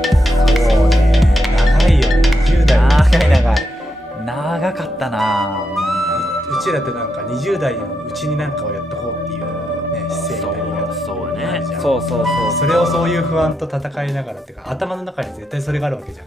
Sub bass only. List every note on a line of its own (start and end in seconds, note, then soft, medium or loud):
0.12 0.77 E1 loud
0.78 1.23 A1 medium
1.22 1.43 E1 loud
1.44 1.87 E1 medium
1.88 2.53 E1 loud
2.55 3.22 A1 medium
3.21 3.36 E2 medium
3.34 3.42 B1 medium
3.43 3.55 B1 medium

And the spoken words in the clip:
そうね。長いよね20代長い長い。うん長かったな。うちらってなんか20代のうちになんかをやっとこうっていう ね姿勢になりがそうそうやね。なるじゃん。そうそうそうそれをそういう不安と戦いながらっていうか頭の中に絶対それがあるわけじゃん。